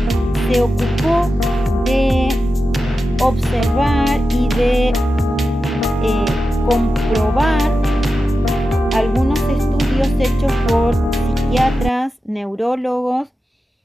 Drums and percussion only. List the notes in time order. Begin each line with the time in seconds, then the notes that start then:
0.10 kick, closed hi-hat, shaker
0.34 snare, shaker
0.54 closed hi-hat, shaker
0.78 snare, shaker
0.98 snare, closed hi-hat, shaker
1.23 shaker
1.42 snare, closed hi-hat, shaker
1.66 kick, shaker
1.86 closed hi-hat, shaker
2.10 kick, shaker
2.30 closed hi-hat, shaker
2.55 shaker
2.74 snare, closed hi-hat, shaker
2.98 closed hi-hat, shaker
3.19 closed hi-hat, shaker
3.42 snare, shaker
3.63 kick, closed hi-hat, shaker
3.86 kick, shaker
4.07 closed hi-hat, shaker
4.30 closed hi-hat, shaker
4.51 snare, closed hi-hat, shaker
4.74 shaker
4.95 closed hi-hat, shaker
5.18 kick, shaker
5.39 closed hi-hat, shaker
5.64 snare, shaker
5.83 closed hi-hat, shaker
6.08 shaker
6.27 snare, closed hi-hat, shaker
6.52 shaker
6.71 closed hi-hat, shaker
6.96 snare, shaker
7.15 kick, closed hi-hat, shaker
7.40 snare, shaker
7.60 closed hi-hat, shaker
7.84 snare, shaker
8.03 snare, closed hi-hat, shaker
8.28 shaker
8.48 snare, closed hi-hat, shaker
8.71 kick, shaker
8.91 closed hi-hat, shaker
9.15 kick, shaker
9.36 closed hi-hat, shaker
9.60 shaker
9.80 snare, closed hi-hat, shaker
10.04 closed hi-hat, shaker
10.24 closed hi-hat, shaker
10.49 snare, shaker
10.68 kick, closed hi-hat, shaker
10.92 kick, shaker
11.13 closed hi-hat, shaker
11.37 closed hi-hat, shaker
11.57 snare, closed hi-hat, shaker
11.81 shaker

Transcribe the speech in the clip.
se ocupó de observar y de eh, comprobar algunos estudios hechos por psiquiatras, neurólogos